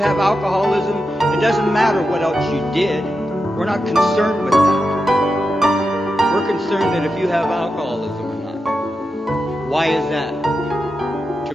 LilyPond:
\new Staff \with { instrumentName = "Grand piano" } { \time 4/4 \key d \major \tempo 4 = 106 << { <b' b''>4 <a' fis'' a''>4 <bes' bes''>8 <aes' aes''>8 <g' g''>4 | <fis' d'' fis''>2~ <fis' d'' fis''>8 r8 <d'' a'' d'''>4 | <cis'' cis'''>4 <b' g'' b''>4 <d'' bes'' d'''>4 <bes' g'' bes''>4 | <bes' fis'' bes''>4 <a' fis'' a''>2 <cis'' a'' cis'''>4 |
<b' b''>4 <a' fis'' a''>4 <bes' bes''>8 <aes' aes''>8 <g' g''>4 | } \\ { d,16 fis'16 g'16 fis'16 a16 d'16 fis'16 d'16 d,16 f'16 g'16 f'16 b16 d'16 f'16 d'16 | d,16 a16 b16 a16 fis16 d'16 a16 fis16 a,16 a16 b16 a16 fis16 d'16 a16 fis16 | <g,, g,>16 g'16 a'16 g'16 b16 d'16 g'16 d'16 g,16 g'16 bes'16 g'16 bes16 e'16 g'16 e'16 | <a,, a,>16 d'16 e'16 d'16 a16 fis'16 d'16 a16 a,16 cis'16 d'16 cis'16 a16 e'16 cis'16 a16 |
d,16 fis'16 g'16 fis'16 a16 d'16 fis'16 d'16 d,16 f'16 g'16 f'16 b16 d'16 f'16 d'16 | } >> }